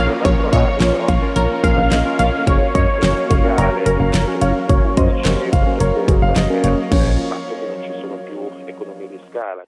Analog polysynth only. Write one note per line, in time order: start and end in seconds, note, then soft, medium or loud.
0.25 0.52 C#5 loud
0.53 1.32 C#5 loud
1.36 1.65 A#4 loud
1.64 2.18 F5 loud
2.19 2.45 F5 loud
2.47 2.73 C#5 loud
2.75 3.54 C#5 loud
3.58 3.84 A#4 medium
3.86 4.43 A#4 medium
4.41 4.70 F5 loud
4.69 4.95 C#5 loud
4.97 5.76 C5 loud
5.81 6.32 A#4 medium